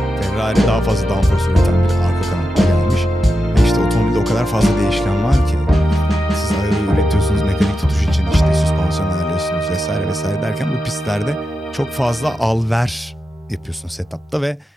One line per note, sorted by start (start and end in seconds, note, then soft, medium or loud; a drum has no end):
0.00 0.51 C2 medium
0.00 0.51 C3 medium
0.00 1.51 D#3 medium
0.00 0.17 A#3 medium
0.00 1.51 A#3 soft
0.00 1.52 C4 soft
0.00 0.21 D#4 medium
0.00 0.52 D#4 medium
0.00 0.18 G4 medium
0.00 0.52 G4 medium
0.00 1.52 G4 medium
0.00 0.20 A#4 medium
0.00 0.19 C5 medium
0.22 closed hi-hat medium
0.26 0.58 C5 medium
0.54 1.18 A#1 medium
0.54 1.17 A#3 medium
0.54 1.17 D#4 soft
0.54 1.18 G4 medium
0.54 0.63 G#4 soft
0.54 1.24 A#4 medium
0.54 snare medium
0.54 closed hi-hat medium
0.58 1.53 G4 medium
0.58 1.24 D5 medium
0.63 1.22 A#4 medium
0.89 closed hi-hat soft
1.22 1.53 E1 medium
1.22 1.55 A#4 medium
1.22 kick medium
1.22 closed hi-hat medium
1.54 2.52 F1 medium
1.54 3.52 D#3 medium
1.54 2.17 A3 medium
1.54 3.52 A3 soft
1.54 3.52 C4 soft
1.54 2.18 D#4 medium
1.54 3.52 F4 medium
1.54 2.19 F4 medium
1.54 2.19 C5 medium
1.54 kick medium
1.54 closed hi-hat medium
1.58 2.53 C4 medium
1.58 2.53 D#4 medium
1.58 2.54 A4 medium
1.89 closed hi-hat soft
2.23 closed hi-hat medium
2.54 3.19 F1 medium
2.54 2.62 G#3 soft
2.54 3.18 D#4 soft
2.54 3.53 D#4 medium
2.54 3.19 F4 medium
2.54 3.53 A4 medium
2.54 3.32 C5 medium
2.54 3.20 D#5 medium
2.54 closed hi-hat medium
2.58 3.21 A3 medium
2.58 snare medium
2.90 snare soft
2.90 closed hi-hat soft
3.23 3.54 A1 medium
3.23 kick medium
3.23 closed hi-hat medium
3.54 4.55 A#1 medium
3.54 4.55 A#2 medium
3.54 5.64 D3 medium
3.54 5.64 F3 soft
3.54 4.19 A#3 medium
3.54 5.64 A#3 medium
3.54 4.20 D4 medium
3.54 4.55 D4 medium
3.54 5.64 F4 medium
3.54 4.55 F4 medium
3.54 4.20 F4 medium
3.54 4.21 A#4 medium
3.54 4.21 D5 medium
3.54 kick medium
3.54 closed hi-hat medium
3.91 closed hi-hat soft
4.25 4.57 C5 medium
4.25 snare soft
4.25 closed hi-hat medium
4.57 5.27 G#1 medium
4.57 5.25 A#3 medium
4.57 4.65 C#4 soft
4.57 5.64 F4 medium
4.57 5.26 F4 medium
4.57 5.64 A#4 medium
4.57 5.29 D5 medium
4.57 5.27 F5 medium
4.57 closed hi-hat medium
4.63 5.29 D4 soft
4.63 snare medium
4.96 closed hi-hat soft
5.31 5.66 D2 medium
5.31 5.47 D5 medium
5.31 kick medium
5.31 closed hi-hat medium
5.67 6.87 D#2 medium
5.67 6.87 D#3 soft
5.67 6.42 A#3 medium
5.67 8.30 A#3 soft
5.67 6.43 D#4 medium
5.67 8.31 D#4 medium
5.67 7.79 G4 medium
5.67 6.43 G4 medium
5.67 8.31 G4 medium
5.67 7.79 A#4 medium
5.67 7.79 D#5 medium
5.67 kick medium
5.71 6.44 D#5 medium
5.71 snare soft
5.91 snare soft
6.09 snare medium
6.29 snare medium
6.50 snare medium
6.71 snare medium
6.88 7.80 D2 medium
6.88 7.75 A#3 medium
6.88 7.76 D#4 medium
6.88 7.77 G4 medium
6.88 6.99 G#4 medium
6.88 mid tom medium
6.98 7.80 A#4 medium
7.13 mid tom medium
7.35 7.79 D#5 medium
7.35 mid tom medium
7.60 snare medium
7.82 8.30 D2 medium
7.82 8.30 G5 medium
7.82 floor tom medium
8.08 floor tom medium
8.26 12.24 A#3 medium
8.31 12.32 D#2 medium
8.31 12.33 D#3 medium
8.31 12.33 A#3 medium
8.31 12.29 D#4 medium
8.31 12.32 D#4 medium
8.31 12.33 G4 medium
8.31 12.31 D#5 medium
8.31 kick medium
8.31 floor tom medium
8.31 ride bell medium
8.36 12.34 G4 medium
8.42 12.39 D#5 medium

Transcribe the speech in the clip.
Ferrari daha fazla downforce üreten bir arka kanatta gelmiş. Ve işte otomobilde o kadar fazla değişken var ki. Siz aero üretiyorsunuz, mekanik tutuş için işte süspansiyon ayarlıyorsunuz vesaire vesaire derken bu pistlerde çok fazla al ver yapıyorsun setupta ve